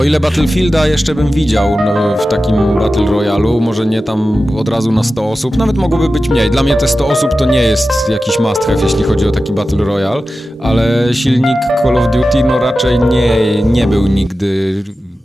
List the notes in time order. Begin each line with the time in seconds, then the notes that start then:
Already playing: E2 C5
0.38 G#1 F#3 A#3 C4
1.17 C2 D#3 A#3 D4
1.56 F5
1.78 D#5, muted fingered electric bass stroke
1.96 C5
2.19 A4
2.37 A#1
2.58 G4
2.71 E4
2.76 C2 F4
2.98 D#4
3.37 D2
4.33 A#1 D3 A3 C4
4.74 muted fingered electric bass stroke
4.96 A#2
5.35 muted fingered electric bass stroke
5.51 A#1 D3 A3 C4
5.92 F4
6.31 A#4
6.70 A#1 D5
7.10 D#5
7.31 C#2
7.49 C2 D5
7.90 C5
8.11 muted fingered electric bass stroke
8.29 A#4
8.56 A4
8.67 A#1 D#3 A#3 D4
8.82 G4
9.07 C2
9.68 D2
10.63 A#1 D3 A3 C4
11.05 muted fingered electric bass stroke
11.27 A#2
11.44 F5
11.66 D5, muted fingered electric bass stroke
11.84 A#1
11.97 C5
12.23 D5
12.49 C5
12.62 muted fingered electric bass stroke
12.76 B4
12.84 A#1
13.02 C2 A#4
13.28 A4
13.63 C#2
13.76 D#3 A#3 C4
13.81 C2 D4 G4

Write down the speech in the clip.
O ile Battlefielda jeszcze bym widział no, w takim Battle Royalu, może nie tam od razu na 100 osób, nawet mogłoby być mniej. Dla mnie te 100 osób to nie jest jakiś must have, jeśli chodzi o taki Battle Royale, ale silnik Call of Duty no raczej nie, nie był nigdy